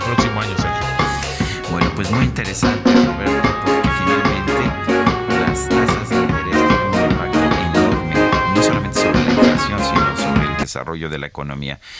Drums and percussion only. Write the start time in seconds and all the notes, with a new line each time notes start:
0.00 closed hi-hat
0.18 kick, cross-stick
0.41 closed hi-hat
0.59 kick
0.81 closed hi-hat
0.99 kick, cross-stick
1.23 closed hi-hat
1.40 kick
1.63 closed hi-hat
1.81 kick, cross-stick
2.04 closed hi-hat
2.13 cross-stick
2.22 kick
2.44 closed hi-hat
2.63 kick, snare
2.85 snare
2.94 snare
3.03 kick
3.26 closed hi-hat
3.44 kick, cross-stick
3.66 closed hi-hat
3.84 kick
4.07 closed hi-hat
4.25 kick, cross-stick
4.47 closed hi-hat
4.66 kick
4.89 closed hi-hat
5.07 kick, cross-stick
5.30 closed hi-hat
5.47 kick
5.70 closed hi-hat
5.88 kick, cross-stick
6.12 closed hi-hat
6.29 kick
6.52 closed hi-hat
6.70 kick, cross-stick
6.93 closed hi-hat
7.10 kick
7.33 closed hi-hat
7.51 kick, cross-stick
7.74 closed hi-hat
7.92 kick
8.15 closed hi-hat
8.32 kick, cross-stick
8.55 closed hi-hat
8.73 kick
8.96 closed hi-hat
9.14 kick, snare
9.28 snare
9.41 snare
9.55 kick
9.78 closed hi-hat
9.96 kick, cross-stick
10.18 closed hi-hat
10.36 kick
10.58 closed hi-hat